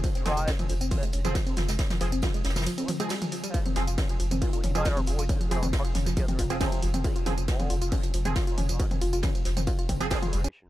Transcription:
<<
  \new Staff \with { instrumentName = "Synth arpeggio sound" } { \time 4/4 \key f \minor \tempo 4 = 137 f16 c'16 f'16 aes16 des'16 f16 f16 c'16 f'16 aes16 des'16 f16 f16 c'16 f'16 aes16 | des'16 f16 f16 c'16 f'16 aes16 des'16 f16 f16 c'16 f16 aes16 g16 f16 f16 g16 | f16 c'16 f'16 f'16 des'16 f16 f16 c'16 f'16 f'16 des'16 f16 f16 c'16 f'16 f'16 | des'16 f16 f16 c'16 f'16 f'16 des'16 f16 f16 c'16 f'16 f'16 des'16 f16 f16 c'16 |
f'16 f'16 des'16 f16 f16 c'16 f'16 f'16 des'16 f16 f16 c'16 f'16 f'16 des'16 f16 | f16 c'16 f'16 f'16 des'16 f16 f16 c'16 f'16 f'16 c'16 f16 c'16 f'16 g16 des'16 | }
  \new Staff \with { instrumentName = "Synth stab" } { \time 4/4 \key f \minor r8 <f c' aes'>16 r2 <f c' aes'>16 r4 | r8 <f c' aes'>16 r2 <f c' aes'>16 r4 | r8 <f c' aes'>16 r2 <f c' aes'>16 r4 | r8 <f c' aes'>16 r2 <f c' aes'>16 <f c' aes'>16 r8. |
r8 <f c' aes'>16 r2 <f c' aes'>16 r4 | r2 r8. <f c' aes'>16 <f c' aes'>16 r8. | }
  \new Staff \with { instrumentName = "Sub bass" } { \clef bass \time 4/4 \key f \minor r8 f,,16 f,,16 r8 f,,16 f,,16 r8 f,,16 f,,16 r8 f,,16 f,,16 | r8 f,,16 f,,16 r8 f,,16 f,,16 r2 | r8 f,,16 f,,16 r8 f,,16 f,,16 r8 f,,16 f,,16 r8 f,,16 f,,16 | r8 f,,16 f,,16 r8 f,,16 f,,16 r8 f,,16 f,,16 r8 f,,16 f,,16 |
r8 f,,16 f,,16 r8 f,,16 f,,16 r8 f,,16 f,,16 r8 f,,16 f,,16 | r8 f,,16 f,,16 r8 f,,16 f,,16 r8 f,,16 f,,16 r8 f,,16 f,,16 | }
  \new DrumStaff \with { instrumentName = "Drums" } \drummode { \time 4/4 <hh bd cymr tamb>16 <hh tamb>16 <hho sn tamb toml>16 <hh tamb>16 <hh bd cymr sn tamb>16 <hh tamb toml>16 <hho tamb>16 <hh tamb>16 <hh hho bd cymr tamb toml>16 <hh tamb>16 <hho tamb>16 <hh tamb toml>16 <hh bd cymr sn tamb>16 <hh tamb>16 <hho sn tamb toml>16 <hh sn tamb>16 | <hh bd cymr sn tamb>16 <hh sn tamb toml>16 <hho tamb>16 <hh tamb>16 <hh bd cymr sn tamb toml>16 <hh tamb>16 <hho sn tamb>32 <sn tamb>32 <hh sn tamb toml>32 <sn tamb>32 <hh cymr tamb>16 <hh tamb>16 <hho tamb toml>16 <hh tamb>16 <hh cymr sn tamb>16 <hh tamb toml>16 <hho tamb>16 <hh tamb>16 | <hh bd cymr tamb>16 <hh tamb toml>16 <hho sn tamb>16 <hh tamb>16 <hh bd cymr sn tamb toml>16 <hh tamb>16 <hho tamb>16 <hh tamb toml>16 <hh hho bd cymr tamb>16 <hh tamb>16 <hho tamb toml>16 <hh tamb>16 <hh bd cymr sn tamb>16 <hh tamb toml>16 <hho tamb>16 <hh tamb>16 | <hh bd cymr tamb toml>16 <hh tamb>16 <hho tamb>16 <hh tamb toml>16 <hh bd cymr sn tamb>16 <hh tamb>16 <hho sn tamb toml>16 <hh sn tamb>16 <hh bd cymr tamb>16 <hh tamb toml>16 <hho bd tamb>16 <hh tamb>16 <hh bd cymr sn tamb toml>16 <hh tamb>16 <hho tamb>16 <hh tamb toml>16 |
<hh bd cymr tamb>16 <hh tamb>16 <hho sn tamb toml>16 <hh tamb>16 <hh bd cymr sn tamb>16 <hh tamb toml>16 <hho tamb>16 <hh tamb>16 <hh hho bd cymr tamb toml>16 <hh tamb>16 <hho tamb>16 <hh tamb toml>16 <hh bd cymr sn tamb>16 <hh tamb>16 <hho tamb toml>16 <hh tamb>16 | <hh bd cymr tamb>16 <hh tamb toml>16 <hho tamb>16 <hh tamb>16 <hh bd cymr sn tamb toml>16 <hh tamb>16 <hho sn tamb>16 <hh sn tamb toml>16 <hh bd cymr tamb>16 <hh tamb>16 <hho bd tamb toml>16 <hh tamb>16 <hh bd cymr sn tamb>16 <hh tamb toml>16 <hho tamb>16 <hh tamb>16 | }
>>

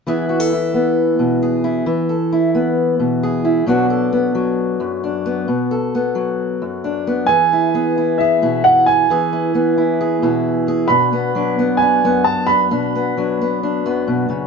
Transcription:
<<
  \new Staff \with { instrumentName = "Upright piano" } { \time 4/4 \key e \mixolydian \tempo 4 = 133 r1 | r1 | r1 | r1 |
gis''2 e''4 fis''8 gis''8~ | gis''2.~ gis''8 r8 | b''2 gis''4 a''8 b''8~ | b''2.~ b''8 r8 | }
  \new Staff \with { instrumentName = "Steel-string acoustic guitar" } { \time 4/4 \key e \mixolydian << { <b e' gis'>8 fis'16 a'16 e'2 gis'8 e'8 | r8 a'8 e'2 gis'8 e'8 | <fis b d' fis'>8 a'8 b2 d'8 b8 | r8 a'8 b2 d'8 b8 |
gis'8 e'8 gis'8 e'8 gis'8 e'4 gis'8 | gis'8 e'8 gis'8 e'8 gis'8 e'4 gis'8 | d'8 b8 d'8 b8 d'8 b4 d'8 | d'8 b8 d'8 b8 d'8 b4. | } \\ { e4. b4 b,4. | e4. b4 b,4. | b,4. fis4 fis,4. | b,4. fis4 fis,4. |
e4 b4. b,4. | e4 b4. b,4. | b,4 fis4. fis,4. | b,4 fis4. fis,8 b,8 cis8 | } >> }
>>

